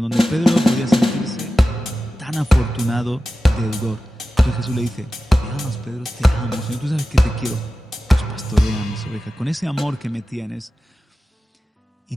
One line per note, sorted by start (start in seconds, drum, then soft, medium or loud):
0.19 snare medium
0.46 snare medium
0.56 snare medium
0.66 snare medium
0.92 snare loud
1.02 snare medium
1.39 closed hi-hat medium
1.59 kick loud
1.59 cross-stick loud
1.59 clap medium
1.86 closed hi-hat loud
2.33 closed hi-hat medium
2.51 kick loud
2.51 cross-stick loud
2.51 clap loud
2.79 closed hi-hat medium
3.26 closed hi-hat medium
3.45 kick loud
3.45 cross-stick loud
3.45 clap medium
3.73 closed hi-hat loud
4.20 closed hi-hat medium
4.38 kick loud
4.38 cross-stick loud
4.38 clap loud
4.66 open hi-hat medium
4.86 hi-hat pedal medium
5.12 closed hi-hat medium
5.32 kick loud
5.32 cross-stick loud
5.32 clap medium
5.59 closed hi-hat loud
6.06 closed hi-hat medium
6.24 kick loud
6.24 cross-stick loud
6.24 clap loud
6.52 cross-stick medium
6.52 open hi-hat medium
6.71 hi-hat pedal medium
6.99 closed hi-hat medium
7.18 kick loud
7.18 cross-stick loud
7.18 clap medium
7.45 closed hi-hat loud
7.92 closed hi-hat medium
8.11 kick loud
8.11 cross-stick loud
8.11 clap loud
8.38 open hi-hat medium
8.57 kick loud
8.57 clap medium
8.57 crash medium
9.78 cross-stick medium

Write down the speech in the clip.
donde Pedro podía sentirse tan afortunado deudor. Entonces Jesús le dice, ¿me amas, Pedro? Te amo, Señor, tú sabes que te quiero. Pues pastorea mis ovejas. Con ese amor que me tienes, y